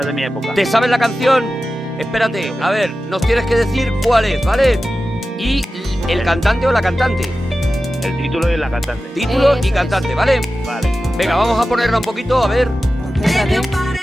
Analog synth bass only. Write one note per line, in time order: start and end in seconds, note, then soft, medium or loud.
3.23 4.39 G1 loud
4.43 4.51 A1 soft
4.64 4.81 A1 medium
4.83 5.18 A1 medium
5.45 5.61 G1 medium
5.85 6.01 G1 medium
6.03 6.38 F1 loud
6.43 7.64 F1 medium
7.63 8.34 C2 medium
8.43 8.97 A1 medium
9.23 10.65 A#1 medium
10.83 10.91 A1 soft
11.04 11.21 A1 medium
11.23 11.58 A#1 medium
11.84 12.01 A#1 medium
12.25 12.41 A1 medium
12.43 12.79 C2 loud
12.83 13.98 C2 loud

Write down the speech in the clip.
es de mi época. ¿Te sabes la canción? Espérate, a sí. ver, nos tienes que decir cuál es, ¿vale? Y el Eh. cantante o la cantante. El título y la cantante. Título Eso y es. cantante, ¿vale? Vale. Venga, vamos a ponerla un poquito, a ver. Premio para